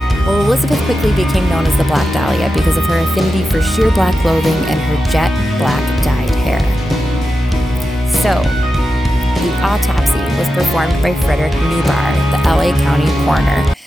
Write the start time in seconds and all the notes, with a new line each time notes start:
Already playing: F#3 B3 D#4
0.10 D#1 D#2 G4 A#4 D#5, kick, open hi-hat
0.14 D#4
0.40 C#2 A#2 G3, open hi-hat
0.72 D#1 G3 A#3 D#4 G4 A#4 F#5, snare, open hi-hat
1.04 C#2 D#3 A#4 F#5, kick, open hi-hat
1.34 D#1 G3 A#3 D#4 G4 A#4 F#5, kick, open hi-hat
1.65 C#2 G3 A#3 G4 D#5, kick, open hi-hat
1.95 D#1 D#3 D#4 G4 A#4 D#5, snare, open hi-hat
2.25 D#1 G3 G4 D#5, open hi-hat
2.58 D#1 D#2 D#4 G4 A#4 D#5, kick, open hi-hat
2.88 D#1 A#2 G3, snare, open hi-hat
3.19 D#1 G3 A#3 D#4 G4 A#4, snare, open hi-hat
3.50 D#1 D#3 F#5, kick, open hi-hat
3.67 D#5
3.81 D#1 G3 A#3 D#4 G4 A#4, kick, open hi-hat
4.12 D#1 G3 A#3, kick, open hi-hat
4.29 snare
4.43 A#1 D#3 G3 D#4 F#4 A#4, snare, open hi-hat
4.74 B1 B2 D#4 F#4 B4, open hi-hat
5.05 B1 B2 D#4, kick, open hi-hat
5.36 G#2 F#3 B3, open hi-hat
5.66 B1 B3 D#4 F#4 B4, snare, open hi-hat
5.98 G#1 F#3, kick, open hi-hat
6.28 B1 B3 D#4 F#4 B4, kick, open hi-hat
6.59 G#1 B3 D#4, kick, open hi-hat
6.76 snare
6.90 B1 F#3 D#4 F#4 B4, snare, open hi-hat
7.21 B1 B3, open hi-hat
7.52 B1 B2 D#4 F#4 B4, kick, open hi-hat
7.82 B1 F#3 B3, open hi-hat
8.13 B1 B3 D#4 F#4 B4, snare, open hi-hat
8.44 B1 F#3 F#5, kick, open hi-hat
8.63 D#5
8.74 B1 B3 D#4 F#4, kick, open hi-hat
8.78 A#4
9.05 B1 B3 D#4, kick, open hi-hat
9.35 B1 F#3 D#4 F#4 B4, snare, open hi-hat
9.67 B1 B3, open hi-hat
9.98 C#2 C#3 D#4 F4 G#4 C#5, kick, open hi-hat
10.28 A#2 G#3 C#4, snare, open hi-hat
10.59 C#2 C#4 F4 G#4 C#5, snare, open hi-hat
10.91 A#1 G#3, kick, open hi-hat
11.22 C#2 C#4 F4 G#4 C#5, kick, open hi-hat
11.52 A#1 C#4 F4 A#4 G5, kick, open hi-hat
11.70 snare
11.83 C#2 G#3 F4 G#4 A#4 C#5 G5, snare, open hi-hat
12.14 C#2 C#4 A#4 G5, open hi-hat
12.44 C#2 C#3 F4 G#4 C#5 F5, kick, open hi-hat
12.73 C#2 G#3 C#4 G#4 F5, open hi-hat
13.04 C#2 C#4 F4 G#4 C#5 F5, snare, open hi-hat
13.35 C#2 G#3 A#4 D#5, kick, open hi-hat
13.67 C#2 C#4 F4 G#4 A#4 C#5 D#5, kick, open hi-hat